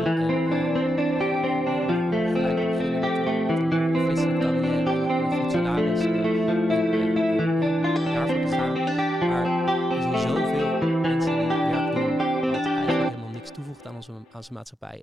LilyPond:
\new Staff \with { instrumentName = "Clean electric guitar" } { \time 4/4 \key c \major \tempo 4 = 131 e8 c'8 d'8 c'8 d'8 g'8 c'8 d'8 | f8 a8 c'8 a8 c'8 g'8 a8 e8 | e8 c'8 d'8 c'8 d'8 g'8 c'8 d'8 | f8 a8 e'8 a8 f8 e'8 a8 e'8 |
e8 d'8 f'16 g'16 d'8 c'8 g'8 c'16 d'16 g'8 | f8 c'8 g'8 c'8 a8 g'8 c'8 e8 | e8 d'8 g'8 d'8 c'8 g'8 c'16 d'16 g'8 | <e c' d' g'>8 r2. r8 | }